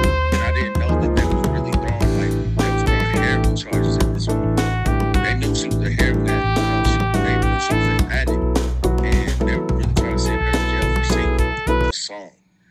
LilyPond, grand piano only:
\new Staff \with { instrumentName = "Grand piano" } { \time 7/8 \key e \phrygian \tempo 4 = 106 << { r2 r8 e''8 gis''8 | \key b \phrygian r2. r8 | r2. r8 | r2. r8 |
r2. r8 | r2. r8 | } \\ { r4. <f bes ees' aes'>16 <f bes ees' f'>16 <fis b e' gis'>4~ <fis b e' gis'>16 r16 | <e a d' g'>8. r16 <e a d' g'>8. r16 <e a d' a'>8. r16 <e a d' g'>8~ | <e a d' g'>16 r16 <e a d' a'>8. r16 <e a d' g'>8. r16 <e a d' g'>8. r16 | <e a d' g'>8. r16 <e a d' e'>8. r16 <e a d' g'>8. r16 <e a d' e'>8 |
r8 <fis b e' a'>8. r16 <fis b e' fis'>8. r16 <fis b e' a'>8. r16 | <fis b e' a'>8. r16 <fis b e' a'>8. r16 <fis b e' a'>8. r16 <fis b e' a'>8 | } >> }